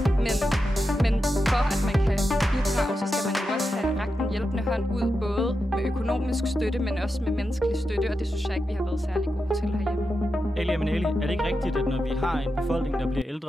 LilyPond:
<<
  \new Staff \with { instrumentName = "Synth pluck" } { \time 4/4 \key c \minor \tempo 4 = 127 g'16 g16 g16 d'16 g16 g16 g16 d'16 g16 g16 d'16 g16 g16 d'16 g16 g16 | g'16 g16 g16 d'16 g16 g16 g16 d'16 g16 g16 d'16 g16 g16 c'16 g16 g16 | ees'16 g16 g16 c'16 g16 g16 g16 c'16 g16 g16 bes16 g16 g16 c'16 g16 g16 | g'16 c'16 c'16 ees'16 c'16 c'16 c'16 ees'16 c'16 c'16 d'16 c'16 c'16 ees'16 c'16 c'16 |
bes'16 ees'16 ees'16 g'16 ees'16 ees'16 ees'16 g'16 ees'16 ees'16 f'16 ees'16 ees'16 g'16 ees'16 ees'16 | aes'16 aes16 aes16 f'16 aes16 aes16 aes16 ees'16 aes16 aes16 ees'16 aes16 aes16 ees'16 aes16 aes16 | bes'16 c'16 c'16 g'16 c'16 c'16 c'16 g'16 c'16 c'16 f'16 c'16 c'16 g'16 c'16 c'16 | }
  \new Staff \with { instrumentName = "Sub bass" } { \clef bass \time 4/4 \key c \minor g,,8. d,,8. g,,8 g,,8 g,,8. g,,8. | g,,8. d,,8. g,,8 r2 | c,1~ | c,1 |
c,1~ | c,1 | f,,1 | }
  \new DrumStaff \with { instrumentName = "Drums" } \drummode { \time 4/4 bd8 hho8 <hc bd>8 hho8 bd8 hho8 <hc bd>8 hho8 | bd16 bd16 hho8 <hc bd>8 hho8 r8 hho8 hc8 hho8 | r4 r4 r4 r4 | r4 r4 r4 r4 |
r4 r4 r4 r4 | r4 r4 r4 r4 | r4 r4 r4 r4 | }
>>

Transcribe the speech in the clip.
Men, men for at man kan bidrage, så skal man jo også have rakt en hjælpende hånd ud, både med økonomisk støtte, men også med menneskelig støtte, og det synes jeg ikke, vi har været særlig gode til herhjemme. Ali Aminali, er det ikke rigtigt, at når vi har en befolkning, der bliver ældre